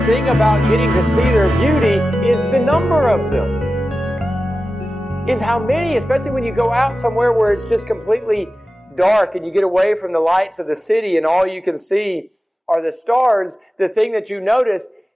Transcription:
Already playing: C#2 C#3 A3 B3 E4 A4 C#5 B5
0.04 B3
0.34 C#2 E4
0.62 A3 B3 E4
0.67 A4
0.93 D#2 B3
1.23 C#2 A3 B3 E4
1.27 A4
1.53 E1 E4
1.82 F#1 F#3 G#4 C#5 F#5
2.13 G#3 B4
2.33 D#5
2.42 F#4
2.55 F#5
2.72 F#1 C#4 F#4 A#4
3.02 G#3 G#4
3.31 C#2 F#4 A#4
3.61 F#1 C#4 B4
3.91 F1 G#3 C#5
4.21 F#1 F#3 F#5
4.51 G#3
4.80 F#4
5.10 F#1 C#4
5.40 G#3
5.69 G#1 F#4
5.99 F#1 C#4
6.29 A#1 G#3
6.58 B1 B2 B4 C#5 D#5
6.88 B3 B4
7.18 F#4
7.48 B1 C#4 A#4
7.77 B3 B4
8.07 F#1 F#4 C#5
8.37 C#2 C#4 D#5
8.66 A#1 B3 F5
8.96 B1 B2 D#5 F5
9.26 B3
9.56 F#4
9.85 B1 C#4
10.14 B3
10.44 C#2 F#4
10.74 B1 C#4
11.04 A#1 B3

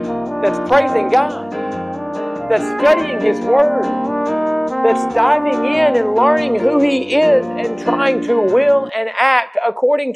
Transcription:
Already playing: F3 A#3 D#4
0.03 C2 C3 A#3, shaker
0.25 D4, shaker
0.46 F3 A#3 D#4, shaker
0.66 G2 C4, shaker
0.87 G2 F3 A#3 D#4, shaker
1.09 C4, shaker
1.30 G2 A#3, shaker
1.51 D#3 G#3 C4, shaker
1.71 F2, shaker
1.93 D4, shaker
2.14 D#3 G#3 C4, shaker
2.35 C2 F4, shaker
2.56 A#1 A#2 G#3 D4 G4 G#4, shaker
2.78 G#3 D4 G4 C5, shaker
2.98 F2 D5, shaker
3.20 G3 A#3 D4, shaker
3.41 D#2 D#3 A#3, shaker
3.62 shaker
3.66 C4
3.83 G3 A#3 D4, shaker
4.04 A#1, shaker
4.09 D4
4.25 A#1 A#2 G3 A#3 D#4, shaker
4.46 shaker
4.67 D#2 C4, shaker
4.88 A#3 C4 F#4, shaker
5.10 D2 D3 A#3, shaker
5.31 D4, shaker
5.52 A#3 C4 F#4, shaker
5.73 A1, shaker
5.77 C4
5.94 A1 C4, shaker
6.16 A#3 C4 F#4, shaker
6.37 A1, shaker
6.58 D4 F4 A#4, shaker
6.78 G1 G2, shaker
7.00 shaker
7.21 F3 A3 A#3 D4, shaker
7.42 D2 A#3, shaker
7.63 D2 D3 G3, shaker
7.85 D2 F3 A#3 D4, shaker
8.06 shaker
8.27 G#3 D4, shaker
8.47 A#1 A#2, shaker
8.70 shaker

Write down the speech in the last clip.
that's praising God, that's studying His Word, that's diving in and learning who He is and trying to will and act according